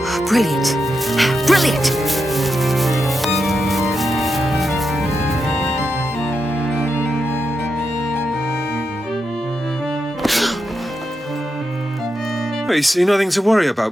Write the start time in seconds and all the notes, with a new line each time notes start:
Already playing: F3 A#4 C6
0.14 F4
0.32 D#3 G4 A#4 A#5
0.51 C#3
0.87 C3
1.05 A#2 D#5
1.24 C3
1.42 C#3
1.77 C3 G#4 C5 G#5
1.96 D#3
2.13 G4 C5
2.32 C#3
2.50 C3 F4 G5
2.86 D#4 F5
3.04 C#4
3.22 G2 D#4 A#4 D#6
3.42 D6
3.78 C6
3.95 A#2 G4 A#5
4.32 C3 G#5
4.51 G5
4.68 D3 D4 A#4 F5
4.87 G5
5.03 C4 G#4 G#5
5.41 D#3 G4 A#5
5.60 F3
5.77 D3 C6
5.95 C3
6.13 D3 A#3 F4 A#5
6.33 G#5
6.69 G5
6.87 A#4 F5
7.05 G5
7.23 G#5
7.58 D#3 A#3 G5
7.77 A#5
7.96 D3
8.15 G#5
8.32 C3 D#4 G5
8.69 A#2
8.88 G#2
9.06 A#2 G4 D5
9.25 F4
9.43 C3
9.61 E4
9.79 D3 D4
10.15 E3 C4
10.34 A#3
10.52 F3 G#3 C5
10.71 A#3
10.88 D#3 C4
11.24 D3 D4
11.61 C3 D#4
11.98 A#2 D4 F5
12.16 D#5
12.52 D5